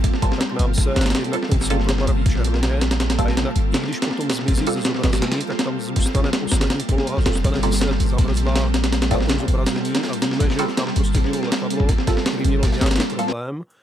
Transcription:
<<
  \new Staff \with { instrumentName = "Ambient pad" } { \time 4/4 \key g \minor \tempo 4 = 162 <g bes c' f' a'>4. <g bes c' f' a'>2~ <g bes c' f' a'>8 | <g bes c' f' a'>4. <g bes c' f' a'>2~ <g bes c' f' a'>8 | <g bes c' f' a'>4. <g bes c' f' a'>2~ <g bes c' f' a'>8 | <g bes c' f' a'>4. <g bes c' f' a'>2~ <g bes c' f' a'>8 |
<g bes c' f' a'>4. <g bes c' f' a'>2~ <g bes c' f' a'>8 | <g bes c' f' a'>4. <g bes c' f' a'>2~ <g bes c' f' a'>8 | <g bes c' f' a'>4. <g bes c' f' a'>2~ <g bes c' f' a'>8 | <g bes c' f' a'>4. <g bes c' f' a'>2~ <g bes c' f' a'>8 |
<g bes c' f' a'>4. <g bes c' f' a'>2~ <g bes c' f' a'>8 | }
  \new Staff \with { instrumentName = "Synth stab" } { \time 4/4 \key g \minor r8 <g bes c' f' a'>8 r2 r8 <g bes c' f' a'>8 | r8 <g bes c' f' a'>8 r2. | r8 <g bes c' f' a'>8 r2. | r8 <g bes c' f' a'>8 r2. |
r2. r8 <g bes c' f' a'>8 | r8 <g bes c' f' a'>8 r2. | r8 <g bes c' f' a'>8 r2. | r8 <g bes c' f' a'>8 r2. |
r8 <g bes c' f' a'>8 r2 r8 <g bes c' f' a'>8 | }
  \new Staff \with { instrumentName = "808-style bass" } { \clef bass \time 4/4 \key g \minor r4. g,,8 r8 g,,8 r4 | g,,4. g,,8 bes,,2~ | bes,,4~ bes,,16 r16 g,,8 r2 | r4. g,,8 r2 |
r4. g,,8 r4 r16 g,,16 f,,8 | g,,4. g,,8 bes,,2~ | bes,,4~ bes,,16 r16 g,,8 r2 | r4. g,,8 r2 |
r4. g,,8 r8 g,,8 r4 | }
  \new DrumStaff \with { instrumentName = "Drums" } \drummode { \time 4/4 <hh bd>16 sn16 <hh bd>16 sn16 <hh sn>8 hh8 <hh bd>8 <hh sn>32 <hh sn>32 <hh sn>32 <hh sn>32 <hh sn>16 hh16 hh16 sn16 | <hh bd>16 sn16 hh16 sn16 <hh sn>16 sn16 hh8 <hh bd>16 sn16 hh16 sn16 <hh sn>8 <hh sn>16 <hh sn>16 | <hh sn>16 <hh sn>16 <hh bd>16 sn16 <hh sn>8 hh8 <hh sn>16 sn16 hh16 <hh sn>16 sn16 hh16 <hh sn>16 sn16 | <hh bd>16 sn16 hh16 sn16 <hh sn>16 sn16 <hh sn>16 <hh sn>16 <hh sn>16 <hh sn>16 hh16 sn16 <hh sn>4 |
<hh bd>16 sn16 <hh bd>16 sn16 <hh sn>8 <hh sn>16 <hh sn>16 <hh sn>16 hh16 <hh bd>16 sn16 hh16 sn16 <hh sn>16 sn16 | <hh bd>16 sn16 <hh sn>16 <hh sn>16 <hh sn>16 sn16 hh16 hh16 <hh bd>16 sn16 hh16 sn16 <hh sn>8 <hh sn>16 <hh sn>16 | <hh sn>16 <hh sn>16 <hh bd sn>16 sn16 <hh sn>8 hh8 <hh sn>16 sn16 hh16 <hh sn>16 <hh sn>16 hh16 <hh sn>16 sn16 | <hh bd>16 sn16 <hh sn>16 <hh sn>16 <hh sn>16 sn16 hh16 hh16 <hh bd>16 sn16 hh16 sn16 <hh sn>8 hh16 bd16 |
<hh bd>16 sn16 <hh bd sn>16 sn16 <hh sn>8 hh8 <hh bd sn>16 <hh sn>16 <hh sn>32 <hh sn>32 <hh sn>32 <hh sn>32 <hh sn>16 hh16 hh16 sn16 | }
>>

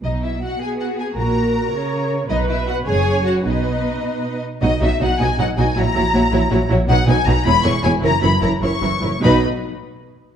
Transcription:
<<
  \new Staff \with { instrumentName = "Violin section" } { \time 6/8 \key b \major \tempo 4. = 105 dis''8 e''8 fis''8 gis''8 fis''8 gis''8 | ais''2~ ais''8 r8 | dis''8 e''8 fis''8 gis''4 fis''8 | dis''2~ dis''8 r8 |
dis''8 e''8 fis''8 gis''8 fis''8 gis''8 | ais''2~ ais''8 r8 | fis''8 gis''8 ais''8 b''8 cis'''8 gis''8 | ais''8 b''8 ais''8 cis'''4. |
b''8 r2 r8 | }
  \new Staff \with { instrumentName = "Violin section" } { \time 6/8 \key b \major dis'8 e'8 fis'8 gis'8 fis'8 gis'8 | ais'2~ ais'8 r8 | dis'8 e'8 fis'8 gis'4 fis'8 | dis'2~ dis'8 r8 |
<fis' dis''>8 <fis' dis''>8 <fis' dis''>8 <fis' dis''>8 <fis' dis''>8 <fis' dis''>8 | <fis' cis''>8 <fis' cis''>8 <fis' cis''>8 <fis' cis''>8 <fis' cis''>8 <fis' cis''>8 | <fis' b'>8 <fis' b'>8 <fis' b'>8 <gis' cis''>8 <gis' cis''>8 <gis' cis''>8 | <ais' cis''>8 <ais' cis''>8 <ais' cis''>8 <ais' cis''>8 <ais' cis''>8 <ais' cis''>8 |
<b' dis''>8 r2 r8 | }
  \new Staff \with { instrumentName = "Viola section" } { \time 6/8 \key b \major r4. gis'4. | fis'4. cis''4. | b'4. cis''4. | b'2~ b'16 r8. |
<fis dis'>8 <fis dis'>8 <fis dis'>8 <fis dis'>8 <fis dis'>8 <fis dis'>8 | <fis e'>8 <fis e'>8 <fis e'>8 <fis e'>8 <fis e'>8 <fis e'>8 | <fis dis'>8 <fis dis'>8 <fis dis'>8 <e e'>8 <e e'>8 <e e'>8 | <e e'>8 <e e'>8 <e e'>8 <e e'>8 <e e'>8 <e e'>8 |
<fis dis'>8 r2 r8 | }
  \new Staff \with { instrumentName = "Cello section" } { \clef bass \time 6/8 \key b \major b,4. b4. | ais,4. cis4. | b,4. fis,4. | b,2~ b,8 r8 |
b,8 b,8 b,8 b,8 b,8 b,8 | ais,8 ais,8 ais,8 ais,8 ais,8 ais,8 | b,8 b,8 b,8 e,8 e,8 e,8 | fis,8 fis,8 fis,8 fis,8 fis,8 fis,8 |
b,8 r2 r8 | }
  \new Staff \with { instrumentName = "Double bass section" } { \clef bass \time 6/8 \key b \major b,,4 r2 | ais,,4 r2 | b,,4 r8 fis,,4 r8 | b,,4 r2 |
b,,8 b,,8 b,,8 b,,8 b,,8 b,,8 | ais,,8 ais,,8 ais,,8 ais,,8 ais,,8 ais,,8 | b,,8 b,,8 b,,8 e,,8 e,,8 e,,8 | fis,,8 fis,,8 fis,,8 fis,,8 fis,,8 fis,,8 |
b,,8 r2 r8 | }
>>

